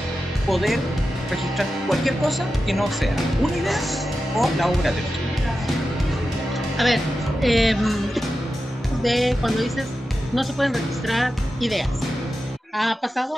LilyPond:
<<
  \new Staff \with { instrumentName = "Fingered electric bass" } { \clef bass \time 4/4 \key g \mixolydian \tempo 4 = 95 f,,8 f,,8 f,,8 b,,8 c,8 g,8 c,4 | a,,8 a,,8 a,,8 f,,8 g,,8 c,8 g,,8 f,,8 | f,,8 f,,8 f,,8 f,,8 c,8 fis,,8 g,,4 | c,8 a,,8 c,4 c8 c,8 c,8 c,8 |
c,8 c,8 c,8 c,8 c,8 c,8 c,4 | }
  \new DrumStaff \with { instrumentName = "Drums" } \drummode { \time 4/4 r8 <bd cymr>8 <cymr sn>8 <bd cymr>16 sn16 cymr8 cymr8 <cymr sn>8 cymr8 | <bd cymr>8 cymr16 bd16 <cymr sn>16 bd16 cymr16 sn16 cymr8 cymr8 <cymr sn>8 <cymc bd>8 | r8 <bd cymr>8 <cymr sn>8 <bd cymr>8 cymr8 cymr8 sn8 toml16 tomfh16 | <cymc bd>8 hh8 <hh sn>8 hh8 <hh bd>8 hh16 <bd sn>16 <hh sn>8 hh8 |
<hh bd>8 hh8 <hh sn>8 hh8 <hh bd>8 hh16 bd16 <hh sn>8 hh8 | }
>>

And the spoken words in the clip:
poder registrar cualquier cosa que no sea una idea o la obra de otro. A ver, em, de cuando dices no se pueden registrar ideas. ¿Ha pasado?